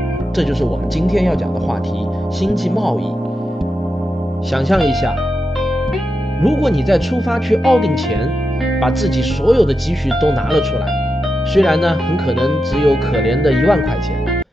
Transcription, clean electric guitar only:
Already playing: F4
4.81 F5
5.17 D#5
5.56 C5
5.93 G#4
7.64 D#4
8.03 F4
8.61 C4
10.11 F5
10.50 D#5
10.87 F5
11.24 D#5
11.63 C5
11.99 G#4
12.37 C5
12.73 G#4
13.14 F4
13.51 D#4
13.87 G#4
14.27 F4

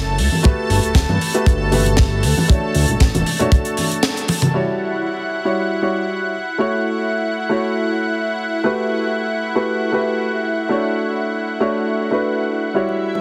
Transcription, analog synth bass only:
Already playing: F#1
0.19 C#2
0.70 G1
0.84 D1
0.95 D1
1.09 G2
1.47 G1
2.24 D2
2.75 D2
2.89 A1
3.01 A1
3.15 D1

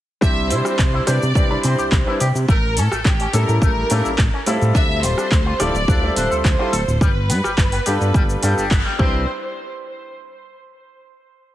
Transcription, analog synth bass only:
0.22 C2
0.51 C3
0.79 C2
1.08 C3
1.23 C3
1.35 C2
1.64 C3
1.79 C2
1.92 C2
2.21 C3
2.35 C3
2.49 A1
2.77 A2
2.92 A1
3.05 A1
3.34 A2
3.49 A2
3.62 A1
3.91 A2
4.05 A1
4.18 A1
4.47 A2
4.62 A2
4.75 D2
5.04 D1
5.31 D2
5.60 D1
5.74 D1
5.88 D2
6.16 D1
6.31 D2
6.45 D2
6.73 D1
6.88 D1
7.01 G1
7.30 G2
7.45 G1
7.58 G1
7.87 G2
8.01 G2
8.14 G1
8.43 G2
8.58 G1
8.71 G1
8.99 C2

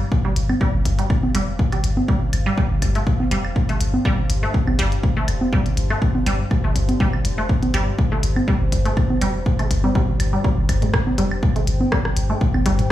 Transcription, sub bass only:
0.36 G1
0.74 G1
0.85 G1
1.35 F1
1.84 G1
2.33 G1
2.71 G1
2.82 G1
3.31 F1
3.81 G1
4.30 G1
4.67 G1
4.79 G1
5.28 F1
5.77 G1
6.26 G1
6.64 G1
6.76 G1
7.25 F1
7.74 G1
8.23 G1
8.61 G1
8.72 G1
9.22 F1
9.71 G1
10.20 G1
10.58 G1
10.69 G1
11.18 F1
11.67 G1
12.17 G1
12.54 G1
12.66 G1

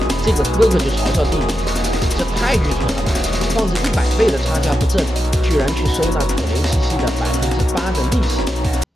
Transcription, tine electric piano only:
Already playing: G#3 A#3 D#4 F#4
0.24 G#3
0.28 D#4 F#4
1.12 G#3 A#3
1.16 D#3 F#4
1.65 G#3 A#3 D#4 F#4
2.53 G#3 A#3 D#4 F#4
3.03 G#3 A#3
3.08 D#3 F#4
3.93 C#4 D#4
3.97 F#4
4.45 A#3 C#4 D#4 F#4
5.32 A#3 C#4 D#4 F#4
5.84 C#4 D#4
5.89 F#4
6.70 A#3 C#4
6.74 D#4 F#4
7.24 A#3 C#4 D#4 F#4
8.11 A#3 C#4 D#4 F#4
8.63 A#3 C#4 D#4 F#4

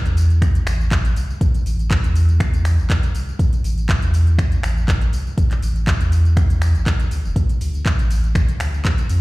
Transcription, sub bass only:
0.06 E2
0.67 A1
1.16 C2
1.41 A1
1.66 A1
2.04 E2
2.78 G1
3.15 C2
3.39 A1
3.64 A1
4.02 E2
4.63 A1
5.13 C2
5.38 A1
5.62 A1
6.00 E2
6.75 G1
7.11 D2
7.24 D1
7.36 D2
7.61 D2
7.99 A1
8.60 D2
9.10 F2

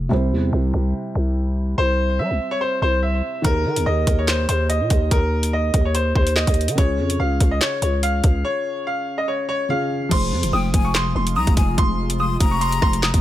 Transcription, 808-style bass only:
0.11 C2
0.32 E2
0.53 C2
0.74 C2
1.15 C2
1.78 C2
2.20 G3
2.31 C2
2.82 C2
3.45 D#2
3.65 D#3
3.76 D#2
3.86 D#2
4.07 D#2
4.49 D#2
4.81 A#2
4.90 D#2
5.11 D#2
5.74 D#2
6.15 D#2
6.47 D#2
6.68 D#3
6.78 C#2
6.99 F2
7.20 C#2
7.40 C#2
7.82 C#2
8.24 C#2
10.11 F1
10.32 F2
10.43 F1
10.53 F1
10.74 F1
11.15 F1
11.36 C2
11.47 F1
11.57 F1
11.78 F1
12.40 F1
12.82 F1
13.14 F1

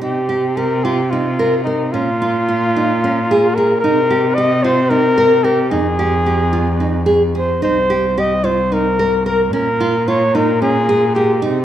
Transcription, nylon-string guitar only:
0.01 D#4
0.29 G4
0.57 G4
0.85 F4
1.13 D#4
1.39 A#4
1.67 A#4
1.94 C#4
2.22 F4
2.49 F4
2.76 D#4
3.04 C#4
3.31 G#4
3.58 G#4
3.84 D#4
4.10 G4
4.38 G4
4.64 F4
4.90 D#4
5.18 A#4
5.44 A#4
5.71 D#4
5.99 G4
6.26 G4
6.53 F4
6.80 D#4
7.06 G#4
7.35 G#4
7.62 D#4
7.90 G4
8.18 G4
8.44 F4
8.72 D#4
8.99 A#4
9.26 A#4
9.53 C#4
9.80 F4
10.08 F4
10.35 D#4
10.62 C#4
10.89 G#4
11.16 G#4
11.42 D#4

